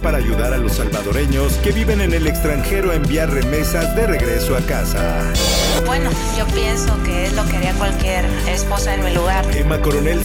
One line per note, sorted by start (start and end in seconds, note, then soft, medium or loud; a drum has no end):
0.00 0.86 G1 medium
0.00 2.23 G3 medium
0.00 0.32 B3 medium
0.00 0.33 D4 medium
0.00 1.06 D4 soft
0.00 0.32 G4 medium
0.00 0.30 A4 medium
0.00 0.69 B4 soft
0.00 2.24 B4 medium
0.00 2.24 G5 medium
0.00 2.24 A5 soft
0.00 2.25 D6 medium
0.32 0.70 D4 soft
0.32 0.70 G4 soft
0.32 0.71 A4 medium
0.32 1.47 D5 soft
0.69 1.48 B3 medium
0.69 1.48 D4 medium
0.69 1.50 G4 medium
0.69 1.50 A4 medium
0.69 1.87 B4 soft
0.69 snare soft
0.91 snare soft
1.09 2.23 B1 medium
1.09 snare medium
1.30 snare medium
1.48 1.88 B3 medium
1.48 1.89 D4 medium
1.48 1.87 G4 medium
1.48 1.85 A4 medium
1.48 2.25 D5 soft
1.48 snare medium
1.70 snare medium
1.87 2.27 D4 soft
1.87 2.26 G4 soft
1.87 2.27 A4 soft
1.87 2.26 B4 soft
1.87 snare medium
2.08 snare medium
2.26 2.81 E1 loud
2.26 2.65 E3 medium
2.26 2.83 E3 medium
2.26 2.66 G3 medium
2.26 2.66 E4 medium
2.26 2.65 G4 medium
2.26 5.32 B4 medium
2.26 2.63 B4 medium
2.26 3.38 E5 medium
2.26 5.32 E5 medium
2.26 7.98 G5 medium
2.26 5.32 E6 medium
2.26 kick loud
2.26 crash medium
2.46 3.04 B3 soft
2.64 3.03 E4 soft
2.64 3.22 G4 soft
2.64 3.03 G4 soft
2.64 3.03 B4 soft
2.64 closed hi-hat medium
2.84 4.16 E1 medium
2.84 3.61 E3 soft
3.03 4.56 E3 medium
3.03 3.79 G3 medium
3.03 3.42 B3 soft
3.03 3.81 E4 medium
3.03 3.81 G4 medium
3.03 3.82 B4 medium
3.03 snare loud
3.03 closed hi-hat medium
3.23 3.99 G4 medium
3.42 3.81 B3 soft
3.42 3.79 D5 medium
3.42 kick medium
3.42 closed hi-hat medium
3.62 4.39 E3 soft
3.80 4.19 G3 soft
3.80 4.19 B3 medium
3.80 4.20 E4 medium
3.80 4.19 G4 medium
3.80 4.17 B4 medium
3.80 4.22 E5 loud
3.80 closed hi-hat medium
4.01 4.77 G4 soft
4.18 4.98 E1 loud
4.18 4.57 E4 soft
4.18 4.57 G4 soft
4.18 4.58 B4 soft
4.18 5.00 B4 medium
4.18 kick medium
4.18 closed hi-hat medium
4.40 5.16 E3 soft
4.57 4.96 E3 medium
4.57 4.96 G3 medium
4.57 4.96 B3 medium
4.57 4.97 E4 medium
4.57 4.96 G4 medium
4.57 4.94 B4 medium
4.57 snare medium
4.57 closed hi-hat medium
4.78 5.34 G4 soft
4.96 5.32 D1 medium
4.96 5.34 B3 soft
4.96 5.34 E4 soft
4.96 5.35 G4 soft
4.96 5.35 B4 soft
4.96 5.38 D5 medium
4.96 closed hi-hat medium
5.17 5.35 E3 medium
5.33 5.88 E1 medium
5.33 5.73 E3 medium
5.33 5.92 E3 medium
5.33 5.73 G3 medium
5.33 7.98 C4 medium
5.33 5.73 D4 medium
5.33 5.73 E4 medium
5.33 5.74 C5 medium
5.33 7.98 E5 medium
5.33 10.23 D6 medium
5.33 kick medium
5.33 closed hi-hat medium
5.37 5.72 C5 medium
5.54 6.11 C4 soft
5.73 6.11 D4 soft
5.73 6.30 E4 medium
5.73 6.12 E4 soft
5.73 6.14 B4 medium
5.73 closed hi-hat medium
5.93 7.60 E1 medium
5.93 6.67 E3 medium
6.12 6.88 E3 medium
6.12 6.87 G3 medium
6.12 6.48 C4 medium
6.12 6.88 D4 medium
6.12 6.88 E4 medium
6.12 6.52 A4 medium
6.12 6.89 C5 medium
6.12 snare loud
6.12 closed hi-hat medium
6.31 7.06 E4 soft
6.49 6.86 C4 medium
6.49 7.99 G4 medium
6.49 kick medium
6.49 closed hi-hat medium
6.69 7.44 E3 medium
6.87 7.26 G3 medium
6.87 7.25 C4 medium
6.87 7.26 D4 medium
6.87 7.26 E4 medium
6.87 7.24 C5 medium
6.87 kick medium
6.87 closed hi-hat medium
7.07 7.81 E4 soft
7.25 7.63 C4 soft
7.25 7.63 D4 soft
7.25 7.64 E4 soft
7.25 7.64 C5 soft
7.25 closed hi-hat medium
7.45 8.00 E3 soft
7.45 snare soft
7.63 7.99 F1 medium
7.63 8.01 E3 medium
7.63 8.02 G3 medium
7.63 8.01 C4 medium
7.63 8.02 D4 medium
7.63 8.02 E4 medium
7.63 8.01 C5 medium
7.63 snare medium
7.63 closed hi-hat medium
7.83 8.01 E4 soft
8.01 8.92 G1 loud
8.01 10.23 G3 medium
8.01 8.39 D4 soft
8.01 10.23 B4 medium
8.01 8.39 B4 medium
8.01 10.23 G5 medium
8.01 10.23 A5 medium
8.01 kick medium
8.01 closed hi-hat medium
8.20 8.96 D4 medium
8.38 8.77 G3 medium
8.38 8.78 D4 medium
8.38 9.15 G4 medium
8.38 8.78 A4 medium
8.38 8.76 B4 medium
8.38 closed hi-hat medium
8.58 9.34 D5 medium
8.77 9.15 D4 soft
8.77 9.16 A4 soft
8.77 10.23 B4 medium
8.77 9.16 B4 medium
8.77 closed hi-hat medium
8.95 10.23 G1 medium
8.95 9.52 D4 soft
9.15 9.90 G3 medium
9.15 9.91 D4 medium
9.15 9.90 G4 medium
9.15 9.93 A4 loud
9.15 9.93 B4 medium
9.15 snare loud
9.15 closed hi-hat medium
9.36 9.71 D5 medium
9.52 10.23 D4 medium
9.52 kick medium
9.52 closed hi-hat medium
9.72 10.08 D5 soft
9.91 10.23 G3 medium
9.91 10.23 D4 medium
9.91 10.23 G4 medium
9.91 10.23 A4 medium
9.91 10.23 B4 medium
9.91 closed hi-hat medium
10.09 10.23 D5 soft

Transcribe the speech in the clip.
para ayudar a los salvadoreños que viven en el extranjero a enviar remesas de regreso a casa. Bueno, yo pienso que es lo que haría cualquier esposa en mi lugar. Emma Coronel